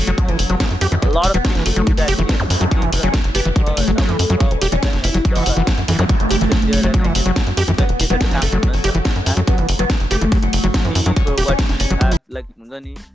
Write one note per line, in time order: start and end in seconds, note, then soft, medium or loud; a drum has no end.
0.00 0.15 F#3 medium
0.07 0.13 F#1 medium
0.07 0.11 F#3 loud
0.07 closed hi-hat soft
0.18 0.30 F#3 medium
0.18 kick loud
0.18 closed hi-hat loud
0.28 0.34 F#1 medium
0.28 0.37 E3 loud
0.28 0.94 F#3 medium
0.28 closed hi-hat soft
0.39 0.45 F#1 loud
0.39 open hi-hat loud
0.50 0.55 F#1 medium
0.50 0.55 F#3 medium
0.50 closed hi-hat soft
0.60 0.66 F#3 loud
0.60 kick loud
0.60 snare loud
0.60 closed hi-hat loud
0.71 0.77 F#2 medium
0.71 closed hi-hat soft
0.81 0.87 F#2 loud
0.81 0.87 G4 loud
0.81 open hi-hat loud
0.92 0.98 F#2 medium
0.92 0.95 E3 loud
0.92 closed hi-hat soft
1.02 1.08 F#3 loud
1.02 1.21 B3 loud
1.02 kick loud
1.02 closed hi-hat loud
1.13 1.19 E1 medium
1.13 closed hi-hat soft
1.23 1.29 E1 loud
1.23 open hi-hat loud
1.34 1.40 E1 loud
1.34 1.38 F#3 loud
1.34 1.52 B3 medium
1.34 closed hi-hat soft
1.45 1.57 F#3 medium
1.45 kick loud
1.45 snare loud
1.45 closed hi-hat loud
1.55 1.61 F#1 medium
1.55 1.64 E3 loud
1.55 snare soft
1.55 closed hi-hat soft
1.66 1.72 F#1 loud
1.66 1.84 A3 medium
1.66 open hi-hat loud
1.76 1.82 F#1 medium
1.76 1.82 F#3 medium
1.76 closed hi-hat soft
1.87 1.93 F#3 loud
1.87 kick loud
1.87 closed hi-hat medium
1.97 2.03 F#1 medium
1.97 2.63 F#3 medium
1.97 open hi-hat medium
2.08 2.14 F#1 loud
2.08 2.14 G4 loud
2.08 open hi-hat loud
2.19 2.24 F#1 medium
2.19 2.22 E3 loud
2.19 closed hi-hat soft
2.29 2.35 F#3 loud
2.29 kick loud
2.29 snare loud
2.29 closed hi-hat loud
2.40 2.46 F#2 medium
2.40 closed hi-hat soft
2.40 zap medium
2.50 2.56 F#2 loud
2.50 open hi-hat loud
2.61 2.67 F#2 medium
2.61 2.64 F#3 loud
2.61 closed hi-hat soft
2.71 2.83 F#3 medium
2.71 2.90 C#4 loud
2.71 kick loud
2.71 closed hi-hat medium
2.82 2.88 F#1 medium
2.82 2.90 E3 loud
2.82 closed hi-hat soft
2.93 2.98 F#1 loud
2.93 open hi-hat loud
3.03 3.09 F#1 medium
3.03 3.09 F#3 medium
3.03 3.21 C#4 medium
3.03 closed hi-hat soft
3.14 3.19 F#3 loud
3.14 kick loud
3.14 snare loud
3.14 closed hi-hat medium
3.24 3.30 F#1 medium
3.24 closed hi-hat soft
3.35 3.41 F#1 loud
3.35 3.53 B3 medium
3.35 3.40 G4 loud
3.35 open hi-hat loud
3.45 3.51 F#1 medium
3.45 3.49 E3 loud
3.45 closed hi-hat soft
3.56 3.62 F#3 loud
3.56 kick loud
3.56 closed hi-hat medium
3.66 3.72 F#1 medium
3.66 4.32 A3 medium
3.66 closed hi-hat soft
3.77 3.83 F#1 medium
3.77 open hi-hat loud
3.88 3.93 F#1 medium
3.88 3.91 F#3 loud
3.88 closed hi-hat soft
3.98 4.10 F#3 medium
3.98 kick loud
3.98 snare loud
3.98 closed hi-hat medium
4.09 4.15 F#2 medium
4.09 4.17 E3 loud
4.09 closed hi-hat soft
4.19 4.25 F#2 loud
4.19 open hi-hat loud
4.30 4.36 F#2 medium
4.30 4.36 F#3 medium
4.30 closed hi-hat soft
4.40 4.46 F#3 loud
4.40 4.59 C#4 loud
4.40 kick loud
4.40 closed hi-hat medium
4.51 4.57 E1 medium
4.51 closed hi-hat soft
4.62 4.67 E1 loud
4.62 4.67 G4 loud
4.62 open hi-hat loud
4.72 4.78 E1 loud
4.72 4.76 E3 loud
4.72 4.90 C#4 medium
4.72 closed hi-hat soft
4.83 4.88 F#3 loud
4.83 kick loud
4.83 snare loud
4.83 closed hi-hat medium
4.93 4.99 F#1 medium
4.93 snare soft
4.93 closed hi-hat soft
5.04 5.10 F#1 loud
5.04 5.22 E4 medium
5.04 open hi-hat loud
5.14 5.20 F#1 medium
5.14 5.18 F#3 loud
5.14 closed hi-hat soft
5.25 5.37 F#3 medium
5.25 kick loud
5.25 closed hi-hat medium
5.35 5.41 F#1 medium
5.35 5.44 E3 loud
5.35 6.01 F#4 medium
5.35 open hi-hat medium
5.46 5.52 F#1 loud
5.46 open hi-hat loud
5.57 5.62 F#1 medium
5.57 5.62 E3 loud
5.57 closed hi-hat soft
5.67 5.73 F#3 loud
5.67 kick loud
5.67 snare loud
5.67 closed hi-hat medium
5.78 5.84 F#2 medium
5.78 closed hi-hat soft
5.88 5.94 F#2 medium
5.88 5.97 E3 loud
5.88 open hi-hat loud
5.99 6.05 F#2 medium
5.99 6.05 F#3 medium
5.99 closed hi-hat soft
5.99 zap medium
6.09 6.15 F#3 loud
6.09 6.28 A3 loud
6.09 kick loud
6.09 closed hi-hat medium
6.20 6.26 F#1 medium
6.20 closed hi-hat soft
6.31 6.36 F#1 loud
6.31 6.36 G4 loud
6.31 open hi-hat loud
6.41 6.47 F#1 loud
6.41 6.45 E3 loud
6.41 6.59 A3 medium
6.41 closed hi-hat soft
6.52 6.57 F#3 loud
6.52 kick loud
6.52 snare loud
6.52 closed hi-hat medium
6.62 6.68 F#1 medium
6.62 closed hi-hat soft
6.73 6.79 F#1 loud
6.73 6.91 F#3 medium
6.73 open hi-hat loud
6.83 6.89 F#1 medium
6.83 6.87 F#3 loud
6.83 closed hi-hat soft
6.94 7.06 F#3 medium
6.94 kick loud
6.94 closed hi-hat medium
7.04 7.10 F#1 medium
7.04 7.13 E3 loud
7.04 7.70 F#3 medium
7.04 closed hi-hat soft
7.15 7.21 F#1 loud
7.15 open hi-hat loud
7.26 7.31 F#1 medium
7.26 7.31 F#3 medium
7.26 closed hi-hat soft
7.36 7.42 F#3 loud
7.36 kick loud
7.36 snare loud
7.36 closed hi-hat medium
7.47 7.53 F#2 medium
7.47 closed hi-hat soft
7.57 7.63 F#2 loud
7.57 7.63 G4 loud
7.57 open hi-hat loud
7.68 7.74 F#2 medium
7.68 7.71 E3 loud
7.68 closed hi-hat soft
7.78 7.84 F#3 loud
7.78 7.97 B3 loud
7.78 kick loud
7.78 closed hi-hat medium
7.89 7.95 E1 medium
7.89 closed hi-hat soft
8.00 8.05 E1 loud
8.00 open hi-hat loud
8.10 8.16 E1 loud
8.10 8.14 F#3 loud
8.10 8.28 B3 medium
8.10 closed hi-hat soft
8.21 8.33 F#3 medium
8.21 kick loud
8.21 snare loud
8.21 closed hi-hat medium
8.31 8.37 F#1 medium
8.31 8.40 E3 loud
8.31 snare soft
8.31 closed hi-hat soft
8.42 8.48 F#1 loud
8.42 8.60 A3 medium
8.42 open hi-hat loud
8.52 8.58 F#1 medium
8.52 8.58 F#3 medium
8.52 closed hi-hat soft
8.63 8.69 F#3 loud
8.63 kick loud
8.63 closed hi-hat medium
8.73 8.79 F#1 medium
8.73 9.39 F#3 medium
8.73 open hi-hat medium
8.84 8.90 F#1 loud
8.84 8.90 G4 loud
8.84 open hi-hat loud
8.95 9.00 F#1 medium
8.95 8.98 E3 loud
8.95 closed hi-hat soft
9.05 9.11 F#3 loud
9.05 kick loud
9.05 snare loud
9.05 closed hi-hat medium
9.16 9.22 F#2 medium
9.16 closed hi-hat soft
9.26 9.32 F#2 loud
9.26 open hi-hat loud
9.37 9.43 F#2 medium
9.37 9.40 F#3 loud
9.37 closed hi-hat soft
9.47 9.60 F#3 medium
9.47 9.66 B3 loud
9.47 kick loud
9.47 closed hi-hat loud
9.58 9.64 F#1 medium
9.58 9.67 E3 loud
9.58 closed hi-hat soft
9.69 9.74 F#1 loud
9.69 open hi-hat loud
9.79 9.85 F#1 loud
9.79 9.85 F#3 medium
9.79 9.97 B3 medium
9.79 closed hi-hat soft
9.90 9.95 F#3 loud
9.90 kick loud
9.90 snare loud
9.90 closed hi-hat loud
10.00 10.06 F#1 medium
10.00 closed hi-hat soft
10.11 10.17 F#1 loud
10.11 10.29 A3 medium
10.11 10.17 G4 loud
10.11 open hi-hat loud
10.21 10.27 F#1 loud
10.21 10.25 E3 loud
10.21 closed hi-hat soft
10.32 10.38 F#3 medium
10.32 kick loud
10.32 closed hi-hat medium
10.43 10.48 F#1 medium
10.43 11.08 F#3 medium
10.43 closed hi-hat soft
10.53 10.59 F#1 loud
10.53 open hi-hat loud
10.64 10.70 F#1 medium
10.64 10.67 F#3 loud
10.64 closed hi-hat soft
10.74 10.86 F#3 medium
10.74 kick loud
10.74 snare loud
10.74 closed hi-hat loud
10.85 10.91 F#2 medium
10.85 10.93 E3 loud
10.85 closed hi-hat soft
10.95 11.01 F#2 loud
10.95 open hi-hat loud
11.06 11.12 F#2 medium
11.06 11.12 F#3 medium
11.06 closed hi-hat soft
11.16 11.22 F#3 loud
11.16 11.35 C#4 loud
11.16 kick loud
11.16 closed hi-hat loud
11.27 11.33 E1 medium
11.27 closed hi-hat soft
11.38 11.43 E1 loud
11.38 11.43 G4 loud
11.38 open hi-hat loud
11.48 11.54 E1 loud
11.48 11.52 E3 loud
11.48 11.66 C#4 medium
11.48 closed hi-hat soft
11.59 11.64 F#3 loud
11.59 kick loud
11.59 snare loud
11.59 closed hi-hat loud
11.69 11.75 F#1 medium
11.69 snare soft
11.69 closed hi-hat soft
11.80 11.86 F#1 loud
11.80 11.98 C#4 medium
11.80 open hi-hat loud
11.90 11.96 F#1 medium
11.90 11.94 F#3 loud
11.90 closed hi-hat soft
12.01 12.13 F#3 medium
12.01 kick loud
12.01 closed hi-hat loud
12.12 12.17 F#1 medium
12.12 12.17 E3 loud
12.12 12.17 E4 medium
12.12 open hi-hat medium